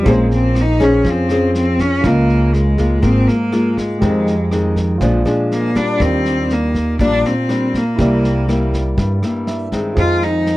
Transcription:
0.00 0.12 G3 medium
0.00 1.98 C4 medium
0.00 2.06 C#4 medium
0.00 0.05 F4 soft
0.00 0.07 G#4 medium
0.00 0.09 C5 medium
0.05 1.01 A#1 loud
0.05 1.02 A#3 medium
0.05 0.55 C#4 medium
0.05 1.99 F4 medium
0.05 0.55 G#4 medium
0.05 2.01 G#4 soft
0.05 0.56 C5 medium
0.05 kick medium
0.05 snare soft
0.09 0.33 G#3 medium
0.09 2.02 C5 medium
0.31 0.62 C4 medium
0.31 snare soft
0.55 cross-stick medium
0.55 snare soft
0.61 0.85 D#4 medium
0.80 1.26 C#4 medium
0.80 1.12 C#4 medium
0.80 1.26 G#4 medium
0.80 1.26 C5 medium
0.80 kick soft
0.80 snare soft
1.05 2.00 F2 medium
1.05 2.02 F3 medium
1.05 kick medium
1.05 snare soft
1.10 1.56 C4 medium
1.29 2.00 C#4 medium
1.29 2.00 G#4 medium
1.29 2.01 C5 medium
1.29 cross-stick medium
1.29 snare soft
1.55 1.82 C4 medium
1.55 snare soft
1.79 2.07 C#4 loud
1.79 kick soft
1.79 snare soft
2.01 2.99 C#2 medium
2.01 3.01 C#3 medium
2.01 2.74 G#3 medium
2.01 2.75 A#3 medium
2.01 3.96 F4 medium
2.01 3.97 G#4 soft
2.01 3.98 A#4 soft
2.01 kick medium
2.01 cross-stick medium
2.01 snare soft
2.06 2.56 A#3 medium
2.06 2.75 F4 medium
2.06 3.99 D#5 medium
2.29 snare soft
2.53 3.04 G#3 medium
2.53 snare soft
2.78 2.99 G#3 medium
2.78 2.99 A#3 medium
2.78 3.00 F4 medium
2.78 kick soft
2.78 snare soft
3.02 3.26 G#1 medium
3.02 3.99 G#2 medium
3.02 3.34 G#3 medium
3.02 3.35 A#3 medium
3.02 3.29 C4 medium
3.02 3.35 F4 medium
3.02 kick medium
3.02 cross-stick medium
3.02 snare soft
3.27 3.79 A#3 medium
3.27 snare soft
3.52 4.00 G#3 medium
3.52 4.00 A#3 medium
3.52 4.00 F4 medium
3.52 cross-stick medium
3.52 snare soft
3.77 4.76 G#3 medium
3.77 kick soft
3.77 snare soft
3.99 4.98 F2 medium
3.99 4.97 F2 medium
3.99 4.34 D#3 medium
3.99 4.34 G#3 medium
3.99 4.98 G4 soft
3.99 4.99 G#4 soft
3.99 kick medium
3.99 snare soft
4.03 4.34 C4 medium
4.03 5.00 C5 soft
4.03 5.00 D#5 medium
4.27 snare soft
4.51 4.97 D#3 medium
4.51 4.98 G#3 medium
4.51 4.98 C4 medium
4.51 cross-stick medium
4.51 snare soft
4.76 kick soft
4.76 snare soft
4.98 5.24 A#1 medium
4.98 5.98 A#2 medium
4.98 5.22 F3 medium
4.98 5.22 G#3 medium
4.98 5.96 F4 medium
4.98 5.98 G#4 medium
4.98 kick medium
4.98 snare soft
5.02 5.22 D4 medium
5.02 5.99 C5 medium
5.02 6.00 D5 medium
5.25 5.71 F3 medium
5.25 5.71 G#3 medium
5.25 5.72 D4 medium
5.25 cross-stick medium
5.25 snare soft
5.51 5.78 A#3 medium
5.51 snare soft
5.75 6.71 G3 medium
5.75 6.71 A#3 medium
5.75 6.71 D4 medium
5.75 6.03 D4 medium
5.75 kick soft
5.75 snare soft
5.97 6.95 D#2 medium
5.97 6.97 D#3 medium
5.97 6.54 C4 loud
5.97 7.93 F4 soft
5.97 7.94 G4 soft
5.97 7.95 A#4 soft
5.97 kick medium
5.97 cross-stick medium
5.97 snare soft
6.03 7.96 D5 medium
6.25 snare soft
6.49 7.00 A#3 medium
6.49 snare soft
6.75 kick soft
6.75 snare soft
6.99 7.22 A#1 medium
6.99 7.96 A#2 medium
6.99 7.32 G3 medium
6.99 7.32 A#3 medium
6.99 7.28 D4 loud
6.99 7.32 D4 medium
6.99 kick medium
6.99 cross-stick medium
6.99 snare soft
7.25 7.78 C4 medium
7.25 snare soft
7.49 7.82 G3 medium
7.49 7.83 A#3 medium
7.49 7.83 D4 medium
7.49 cross-stick medium
7.49 snare soft
7.74 8.74 A#3 medium
7.74 kick soft
7.74 snare soft
7.95 8.94 C2 loud
7.95 8.95 C3 medium
7.95 8.44 G3 medium
7.95 8.44 A#3 medium
7.95 9.91 E4 medium
7.95 9.92 G4 soft
7.95 kick medium
7.95 snare soft
7.99 8.45 E4 medium
7.99 9.93 A#4 soft
7.99 9.94 D5 medium
8.24 snare soft
8.48 9.19 G3 medium
8.48 9.19 A#3 medium
8.48 9.19 E4 medium
8.48 cross-stick medium
8.48 snare soft
8.73 kick soft
8.73 snare soft
8.98 9.21 G2 medium
8.98 9.95 G2 medium
8.98 kick medium
8.98 snare soft
9.23 9.68 G3 medium
9.23 9.69 A#3 medium
9.23 9.69 E4 medium
9.23 cross-stick medium
9.23 snare soft
9.47 9.93 E5 medium
9.47 snare soft
9.72 10.56 D#3 medium
9.72 10.56 G#3 medium
9.72 10.56 C4 medium
9.72 kick soft
9.72 snare soft
9.94 10.56 F2 medium
9.94 10.56 F4 medium
9.94 10.56 G#4 soft
9.94 10.56 C5 soft
9.94 kick medium
9.94 cross-stick medium
9.94 snare soft
9.99 10.25 F4 loud
9.99 10.56 D#5 soft
10.22 10.56 D#4 loud
10.22 snare soft
10.46 snare soft

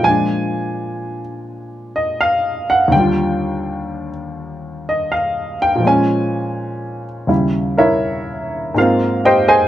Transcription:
0.00 2.90 A#2 soft
0.00 2.92 F3 soft
0.04 2.93 G#3 soft
0.04 1.21 G#5 medium
0.09 2.95 D4 medium
1.96 2.19 D#5 medium
2.21 2.65 F5 medium
2.70 2.92 F#5 medium
2.88 5.81 D#2 medium
2.88 5.83 D3 medium
2.92 5.85 G3 medium
2.92 4.10 G5 medium
3.00 5.87 F4 medium
4.89 5.11 D#5 medium
5.12 5.56 F5 medium
5.62 5.84 G5 medium
5.75 7.25 A#2 medium
5.80 7.27 F3 medium
5.84 7.29 G#3 soft
5.84 7.30 C#4 medium
5.84 7.03 G#5 medium
7.27 8.76 D#2 soft
7.27 8.76 C#3 soft
7.27 8.76 G3 soft
7.27 7.78 E4 medium
7.78 8.73 E4 medium
7.78 8.72 A#4 medium
7.78 8.73 C#5 medium
7.78 8.73 E5 medium
8.74 9.68 G#2 medium
8.74 9.68 G#3 soft
8.74 9.68 A#3 medium
8.74 9.26 F4 medium
8.74 9.26 F5 medium
8.80 9.68 C4 medium
9.25 9.49 G4 medium
9.25 9.47 C5 medium
9.25 9.47 D#5 medium
9.25 9.49 G5 medium
9.48 9.68 G#4 medium
9.48 9.68 C5 medium
9.48 9.68 D#5 medium
9.48 9.68 G#5 medium

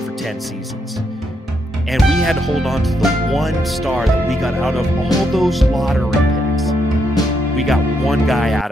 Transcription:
0.00 1.95 A2 medium
0.00 1.96 A2 medium
0.00 1.97 A3 medium
0.00 2.01 A3 soft
0.00 1.95 C4 medium
0.00 2.01 C4 soft
0.00 2.01 G4 soft
0.00 1.44 C5 medium
0.20 snare soft
0.44 high tom medium
0.70 high tom medium
0.96 mid tom medium
1.22 mid tom medium
1.48 floor tom medium
1.74 floor tom medium
1.98 2.73 F1 loud
1.98 6.08 F3 medium
1.98 6.10 G3 medium
1.98 8.61 A3 medium
1.98 6.09 F4 medium
1.98 kick loud
1.98 floor tom loud
1.98 crash loud
2.02 3.00 G5 loud
2.50 4.53 C4 medium
2.77 3.54 A1 medium
2.77 floor tom medium
3.03 4.03 A4 medium
3.03 4.10 F5 loud
3.03 snare loud
3.53 4.03 F1 loud
3.53 4.55 C5 medium
3.53 floor tom medium
4.04 5.57 F1 medium
4.04 6.08 A4 medium
4.04 kick medium
4.04 floor tom medium
4.09 6.21 E5 medium
4.56 5.60 C5 medium
4.84 floor tom medium
5.09 6.10 C4 medium
5.09 snare loud
5.61 6.14 C2 medium
5.61 6.11 C5 medium
5.61 kick medium
5.88 floor tom medium
6.12 7.64 D2 loud
6.12 8.61 D3 medium
6.12 8.61 F4 medium
6.12 floor tom loud
6.16 8.61 D5 medium
6.66 8.61 A3 medium
6.91 floor tom medium
7.17 8.61 D4 medium
7.17 snare loud
7.68 8.61 D2 loud
7.68 8.61 F4 medium
7.68 floor tom medium
8.20 8.61 A4 medium
8.20 floor tom medium

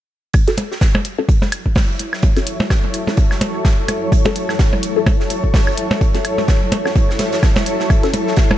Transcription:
0.34 8.57 F#3 medium
0.34 kick loud
0.34 closed hi-hat medium
0.34 high woodblock medium
0.47 0.57 C#4 medium
0.47 0.57 F#4 medium
0.47 0.57 A4 loud
0.47 snare soft
0.47 closed hi-hat soft
0.57 closed hi-hat medium
0.57 percussion blips soft
0.71 snare soft
0.81 kick loud
0.81 snare loud
0.81 closed hi-hat medium
0.95 percussion blips medium
0.95 high woodblock medium
1.03 8.57 E4 medium
1.03 closed hi-hat medium
1.18 1.24 C#4 medium
1.18 1.24 F#4 medium
1.18 1.24 A4 loud
1.29 kick loud
1.29 closed hi-hat medium
1.34 8.57 C#5 medium
1.42 snare soft
1.42 percussion blips soft
1.52 closed hi-hat medium
1.52 high woodblock medium
1.61 8.57 A4 medium
1.66 kick medium
1.75 kick loud
1.75 snare loud
1.75 open hi-hat medium
1.75 percussion blips medium
1.99 closed hi-hat medium
2.13 snare soft
2.13 high woodblock medium
2.23 kick loud
2.23 closed hi-hat medium
2.23 percussion blips soft
2.36 2.46 C#4 medium
2.36 2.46 F#4 medium
2.36 2.46 A4 loud
2.36 snare soft
2.36 closed hi-hat soft
2.47 closed hi-hat medium
2.60 snare soft
2.60 percussion blips medium
2.70 kick loud
2.70 snare loud
2.70 closed hi-hat medium
2.70 high woodblock medium
2.94 closed hi-hat medium
3.07 3.13 C#4 medium
3.07 3.13 F#4 medium
3.07 3.13 A4 loud
3.07 snare medium
3.07 percussion blips soft
3.17 kick loud
3.17 closed hi-hat medium
3.31 snare soft
3.31 high woodblock medium
3.41 closed hi-hat medium
3.41 percussion blips medium
3.65 kick loud
3.65 snare loud
3.65 closed hi-hat medium
3.88 closed hi-hat medium
3.88 percussion blips soft
3.88 high woodblock medium
4.12 kick loud
4.12 closed hi-hat medium
4.25 4.35 C#4 medium
4.25 4.35 F#4 medium
4.25 4.35 A4 loud
4.25 snare soft
4.25 closed hi-hat soft
4.25 percussion blips medium
4.36 closed hi-hat medium
4.49 snare medium
4.49 high woodblock medium
4.59 kick loud
4.59 snare loud
4.59 closed hi-hat medium
4.73 percussion blips soft
4.83 closed hi-hat medium
4.96 5.02 C#4 medium
4.96 5.02 F#4 medium
4.96 5.02 A4 loud
5.07 kick loud
5.07 closed hi-hat medium
5.07 percussion blips medium
5.07 high woodblock medium
5.20 snare soft
5.30 closed hi-hat medium
5.44 kick medium
5.54 kick loud
5.54 snare loud
5.54 open hi-hat medium
5.54 percussion blips soft
5.67 high woodblock medium
5.77 closed hi-hat medium
5.91 snare soft
5.91 percussion blips medium
6.01 kick loud
6.01 closed hi-hat medium
6.14 6.24 C#4 medium
6.14 6.24 F#4 medium
6.14 6.24 A4 loud
6.14 snare soft
6.14 closed hi-hat soft
6.25 closed hi-hat medium
6.25 high woodblock medium
6.37 snare soft
6.37 percussion blips soft
6.48 kick loud
6.48 snare loud
6.48 closed hi-hat medium
6.72 closed hi-hat medium
6.72 percussion blips medium
6.85 6.91 C#4 medium
6.85 6.91 F#4 medium
6.85 6.91 A4 loud
6.85 snare medium
6.85 high woodblock medium
6.95 kick loud
6.95 closed hi-hat medium
7.10 snare medium
7.19 snare loud
7.19 closed hi-hat medium
7.19 percussion blips soft
7.33 snare loud
7.33 closed hi-hat medium
7.43 kick loud
7.43 snare loud
7.43 closed hi-hat medium
7.43 high woodblock medium
7.56 snare loud
7.56 closed hi-hat medium
7.56 percussion blips medium
7.66 closed hi-hat medium
7.80 snare medium
7.90 kick loud
7.90 closed hi-hat medium
7.90 high woodblock medium
8.03 8.13 C#4 medium
8.03 8.13 F#4 medium
8.03 8.13 A4 loud
8.03 snare soft
8.03 closed hi-hat soft
8.14 closed hi-hat medium
8.14 percussion blips soft
8.27 snare soft
8.36 kick loud
8.36 snare loud
8.36 closed hi-hat medium
8.51 percussion blips medium
8.51 high woodblock medium

